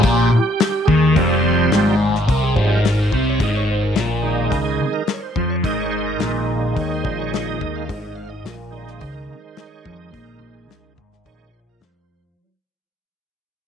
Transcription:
0.03 picked electric bass A#1, distorted electric guitar A#2, tonewheel organ G4, kick, open hi-hat
0.30 tonewheel organ G4
0.60 snare, open hi-hat
0.85 picked electric bass D#2, distorted electric guitar D#3, tonewheel organ G#4, kick
1.12 picked electric bass F1, distorted electric guitar F2, tonewheel organ F3 A#4
1.16 tonewheel organ G3 C4, kick, open hi-hat
1.29 tonewheel organ C5
1.71 picked electric bass G#1, distorted electric guitar G#2, snare, open hi-hat
2.15 snare
2.28 picked electric bass C2, distorted electric guitar C3, tonewheel organ A#4, kick, open hi-hat
2.43 tonewheel organ G#4
2.56 picked electric bass G#1, distorted electric guitar G#2, tonewheel organ F3 G3 C4, kick
2.72 tonewheel organ A#4
2.85 snare, open hi-hat
3.02 tonewheel organ C5
3.12 picked electric bass C2, distorted electric guitar C3, kick
3.29 tonewheel organ C#5
3.40 picked electric bass G#1, distorted electric guitar G#2, tonewheel organ D#5, kick, open hi-hat
3.56 tonewheel organ C#5
3.71 tonewheel organ C5
3.83 tonewheel organ A#4
3.95 picked electric bass A#1, distorted electric guitar A#2, snare, open hi-hat
4.22 tonewheel organ D#3 G#3 D#4
4.50 picked electric bass C#2, distorted electric guitar C#3, tonewheel organ A#4, kick, open hi-hat
4.64 tonewheel organ G#4
4.93 tonewheel organ A#4
5.08 snare, open hi-hat
5.14 tonewheel organ C#5
5.22 tonewheel organ C5
5.36 picked electric bass F2, distorted electric guitar F3, kick
5.50 tonewheel organ C#5
5.63 picked electric bass G#1, distorted electric guitar G#2, tonewheel organ D#3 G#3 D#4 D#5, kick, open hi-hat
5.80 tonewheel organ C#5
5.91 tonewheel organ C5
6.06 tonewheel organ A#4
6.20 picked electric bass A#1, distorted electric guitar A#2, snare, open hi-hat
6.76 picked electric bass D#2, distorted electric guitar D#3, kick, open hi-hat
6.80 tonewheel organ C#5
6.93 tonewheel organ C5
7.05 picked electric bass A#1, distorted electric guitar A#2, kick
7.20 tonewheel organ C#5
7.34 snare, open hi-hat
7.47 tonewheel organ D#5
7.59 picked electric bass D#2, distorted electric guitar D#3, kick
7.76 tonewheel organ F5
7.86 picked electric bass G#1, distorted electric guitar G#2, tonewheel organ D#5, kick
7.90 open hi-hat
8.01 tonewheel organ D#5
8.15 tonewheel organ F5
8.29 tonewheel organ D#5
8.45 picked electric bass A#1, distorted electric guitar A#2, snare, open hi-hat
8.71 tonewheel organ D#3 G#3 D#4
8.88 snare
8.99 picked electric bass C#2, distorted electric guitar C#3, tonewheel organ C5, kick, open hi-hat
9.12 tonewheel organ A#4
9.40 tonewheel organ C5
9.57 snare, open hi-hat
9.66 tonewheel organ C#5
9.85 picked electric bass F2, distorted electric guitar F3, kick
9.95 tonewheel organ D#5
10.10 picked electric bass A#1, distorted electric guitar A#2, tonewheel organ D#3 G#3 D#4 C5, kick, open hi-hat
10.24 tonewheel organ A#4
10.39 picked electric bass A#1, distorted electric guitar A#2, tonewheel organ C5
10.55 tonewheel organ G#4
10.69 picked electric bass C#2, distorted electric guitar C#3, snare, open hi-hat
10.97 picked electric bass G#1, distorted electric guitar G#2, kick
11.13 snare
11.25 picked electric bass A#1, distorted electric guitar A#2, tonewheel organ D#3 G#3 D#4 C#5, kick, open hi-hat
11.53 tonewheel organ C5
11.69 tonewheel organ A#4
11.81 picked electric bass F2, distorted electric guitar F3, tonewheel organ C5, snare, open hi-hat
11.98 tonewheel organ C5

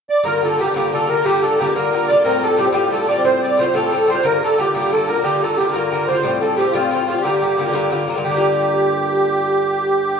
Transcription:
0.10 accordion D5
0.24 bouzouki G2 D3 A#3 F4, accordion A#4
0.41 bouzouki G2 D3 A#3 F4, accordion A4
0.58 bouzouki G2 D3 A#3 F4, accordion G4
0.66 bouzouki D3 A#3 F4
0.74 bouzouki G2 D3 A#3 F4, accordion G4
0.92 bouzouki G2 D3 A#3 F4, accordion A4
1.07 bouzouki G2 D3 A#3 F4, accordion A#4
1.15 bouzouki D3 A#3 F4
1.24 bouzouki G2 D3 A#3 F4, accordion G4
1.42 bouzouki G2 D3 A#3 F4, accordion A4
1.59 bouzouki G2 D3 A#3 F4, accordion G4
1.67 bouzouki D3 A#3 F4
1.75 bouzouki G2 D3 A#3 F4, accordion A#4
1.92 bouzouki G2 D3 A#3 F4
2.08 bouzouki G2 D3 A#3 F4, accordion D5
2.16 bouzouki D3 A#3 F4
2.24 bouzouki A2 G3 C4 F4, accordion A#4
2.42 bouzouki A2 G3 C4 F4, accordion A4
2.57 bouzouki A2 G3 C4 F4, accordion G4
2.64 bouzouki G3 C4 F4
2.72 bouzouki A2 G3 C4 F4, accordion G4
2.91 bouzouki A2 G3 C4 F4, accordion A4
3.07 bouzouki A2 G3 C4 F4, accordion D5
3.16 bouzouki G3 C4 F4
3.24 bouzouki A2 G3 C4 F4, accordion C5
3.42 bouzouki A2 G3 C4 F4, accordion D5
3.57 bouzouki A2 G3 C4 F4, accordion C5
3.65 bouzouki G3 C4 F4
3.74 bouzouki A2 G3 C4 F4, accordion A4
3.91 bouzouki A2 G3 C4 F4
4.07 bouzouki A2 G3 C4 F4, accordion C5
4.14 bouzouki G3 C4 F4
4.23 bouzouki G2 D3 A#3 F4, accordion A#4
4.40 bouzouki G2 D3 A#3 F4, accordion A4
4.57 bouzouki G2 D3 A#3 F4, accordion G4
4.65 bouzouki D3 A#3 F4
4.74 bouzouki G2 D3 A#3 F4, accordion G4
4.91 bouzouki G2 D3 A#3 F4, accordion A4
5.07 bouzouki G2 D3 A#3 F4, accordion A#4
5.15 bouzouki D3 A#3 F4
5.22 bouzouki G2 D3 A#3 F4, accordion G4
5.41 bouzouki G2 D3 A#3 F4, accordion A4
5.52 accordion A4
5.56 bouzouki G2 D3 A#3 F4, accordion G4
5.65 bouzouki D3 A#3 F4
5.72 bouzouki G2 D3 A#3 F4, accordion A#4
5.91 bouzouki G2 D3 A#3 F4
6.07 bouzouki G2 D3 A#3 F4, accordion C5
6.15 bouzouki D3 A#3 F4
6.23 bouzouki A2 G3 C4 F4
6.41 bouzouki A2 G3 C4 F4, accordion A4
6.57 bouzouki A2 G3 C4 F4, accordion G4
6.65 bouzouki G3 C4 F4
6.72 bouzouki A2 G3 C4, accordion F4
6.76 bouzouki F4
6.91 bouzouki A2 G3 C4 F4
7.06 bouzouki A2 G3 C4, accordion F4
7.10 bouzouki F4
7.15 bouzouki G3 C4 F4
7.21 bouzouki G2 D3 A#3, accordion G4
7.25 bouzouki F4
7.41 bouzouki G2 D3 A#3 F4
7.57 bouzouki G2 D3 A#3 F4
7.66 bouzouki D3 A#3 F4
7.73 bouzouki G2 D3 A#3 F4
7.90 bouzouki G2 D3 A#3 F4
8.07 bouzouki G2 D3 A#3 F4
8.14 bouzouki G2 D3 A#3 F4
8.24 bouzouki D3, accordion G4
8.31 bouzouki A#3
8.37 bouzouki F4

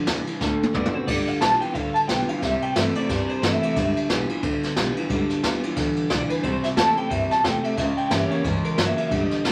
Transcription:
0.06 upright bass D2, clean electric guitar G2 E3, steel-string acoustic guitar C3, snare, ride
0.27 clean electric guitar G2 E3, muted upright bass stroke, ride
0.41 upright bass D2, steel-string acoustic guitar D3, clean electric guitar D3 A3, kick, snare
0.61 muted upright bass stroke, high tom
0.73 upright bass F#1, steel-string acoustic guitar D3 A3 C4 F#4, clean electric guitar D3 B3 D5, kick, mid tom
0.85 mid tom
0.93 clean electric guitar D3 B3 C5, steel-string acoustic guitar C4 F#4, muted upright bass stroke
1.07 upright bass G1, clean electric guitar G2 D3 D5, steel-string acoustic guitar G3, kick, crash
1.27 clean electric guitar F5, muted upright bass stroke, ride
1.40 upright bass B1, clean electric guitar G2 E3 A5, steel-string acoustic guitar G3 B3 F4, snare, ride
1.61 clean electric guitar G2 E3 G5, steel-string acoustic guitar B3 F4, muted upright bass stroke, ride
1.74 upright bass D2, clean electric guitar G2 D3 F5, steel-string acoustic guitar D3, kick, ride
1.94 clean electric guitar A5, ride
2.08 upright bass B1, clean electric guitar G2 E3 G5, steel-string acoustic guitar G3 B3 F4, snare, ride
2.28 clean electric guitar G2 E3 F5, steel-string acoustic guitar B3 F4, muted upright bass stroke, ride
2.42 upright bass C2, steel-string acoustic guitar C3, clean electric guitar C3 G3 E5, kick, snare, ride
2.62 clean electric guitar G5, ride
2.75 upright bass G2, clean electric guitar C3 A3 E5, steel-string acoustic guitar E3 A#3 C4 E4, snare, ride
2.95 clean electric guitar C3 A3 D5, steel-string acoustic guitar C4 E4, ride
3.09 steel-string acoustic guitar G2, upright bass G2, clean electric guitar C3 G3, kick, snare, ride
3.29 clean electric guitar C5, ride
3.42 upright bass G2, clean electric guitar C3 A3 E5, steel-string acoustic guitar E3 A#3 C4 E4, snare, ride
3.62 clean electric guitar C3 A3, muted upright bass stroke, ride
3.76 upright bass G1, clean electric guitar G2 D3, steel-string acoustic guitar G3, kick, snare, ride
3.96 ride
4.09 upright bass B1, clean electric guitar G2 E3, steel-string acoustic guitar G3 B3 F4, snare, ride
4.28 clean electric guitar G2 E3, steel-string acoustic guitar B3 F4, ride
4.42 upright bass D2, clean electric guitar G2 D3, steel-string acoustic guitar D3, kick, ride
4.63 snare, ride
4.76 upright bass B1, clean electric guitar G2 E3, steel-string acoustic guitar G3 B3 F4, snare, ride
4.95 clean electric guitar G2 E3, steel-string acoustic guitar B3 F4, muted upright bass stroke, ride
5.09 upright bass G1, clean electric guitar G2 D3, steel-string acoustic guitar G3, kick, ride
5.29 muted upright bass stroke, snare, ride
5.42 upright bass D2, clean electric guitar G2 E3, steel-string acoustic guitar G3 B3 F4, snare, ride
5.63 clean electric guitar G2 E3, steel-string acoustic guitar B3 F4, ride
5.76 upright bass D2, clean electric guitar G2 D3, steel-string acoustic guitar E3, kick, snare, ride
5.96 ride
6.10 upright bass B1, clean electric guitar G2 E3 D5, steel-string acoustic guitar D3, kick, snare, ride
6.29 clean electric guitar G2 E3 B4, muted upright bass stroke, ride
6.43 upright bass C2, steel-string acoustic guitar C3, clean electric guitar C3 G3 C5, kick, ride
6.63 clean electric guitar E5, muted upright bass stroke, snare, ride
6.76 upright bass E2, clean electric guitar C3 A3 A5, steel-string acoustic guitar E3 A#3 C4 E4, snare, ride
6.96 clean electric guitar C3 A3 G5, steel-string acoustic guitar C4 E4, ride
7.09 upright bass G2, steel-string acoustic guitar A#2, clean electric guitar C3 G3 E5, kick, ride
7.30 clean electric guitar A5, muted upright bass stroke, snare, ride
7.43 upright bass E2, clean electric guitar C3 A3 G5, steel-string acoustic guitar C3, snare, ride
7.63 clean electric guitar C3 A3 E5, ride
7.77 upright bass C#2, clean electric guitar C#3 G#3 E5, steel-string acoustic guitar C#3, kick, snare, ride
7.97 clean electric guitar G5, muted upright bass stroke, ride
8.10 upright bass G2, clean electric guitar C#3 A#3 E5, steel-string acoustic guitar E3 A#3 C#4 G4, snare, ride
8.30 clean electric guitar C#3 A#3 C#5, ride
8.44 upright bass G2, clean electric guitar C#3 G#3, steel-string acoustic guitar E3, kick, ride
8.64 clean electric guitar A#4, muted upright bass stroke, ride
8.77 upright bass G2, clean electric guitar C#3 A#3 E5, steel-string acoustic guitar F#3, snare, ride
8.97 clean electric guitar C#3 A#3, ride
9.10 upright bass G1, clean electric guitar G2 D3, steel-string acoustic guitar G3, kick, ride
9.22 clean electric guitar D#5
9.30 muted upright bass stroke, snare, ride
9.44 upright bass B1, clean electric guitar G2 E3, steel-string acoustic guitar G3 B3 F4, snare, ride

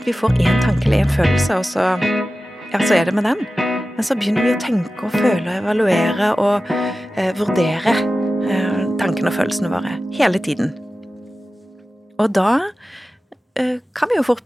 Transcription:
0.28 picked electric bass B1
0.45 picked electric bass B1, clean electric guitar F#3 B3 D#4
0.86 picked electric bass C#2
1.24 picked electric bass F#1, clean electric guitar F#3 B3 D#4
1.45 muted clean electric guitar stroke
2.02 clean electric guitar G#3 B3 D#4
2.80 clean electric guitar G#3 B3 D#4
3.58 clean electric guitar F#3 B3 D#4
4.36 clean electric guitar F#3 B3 D#4
4.56 muted clean electric guitar stroke
5.14 clean electric guitar G#3 B3 D#4
5.91 clean electric guitar G#3 B3 D#4
6.70 clean electric guitar F#3 B3 D#4
7.48 clean electric guitar F#3 B3 D#4
7.68 muted clean electric guitar stroke
7.86 clean electric guitar G#3 C4
7.91 clean electric guitar D#4

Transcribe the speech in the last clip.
at vi får én tanke eller én følelse, og så, ja, så er det med den. Men så begynner vi å tenke og føle og evaluere og eh, vurdere eh, tankene og følelsene våre hele tiden. Og da eh, kan vi jo fort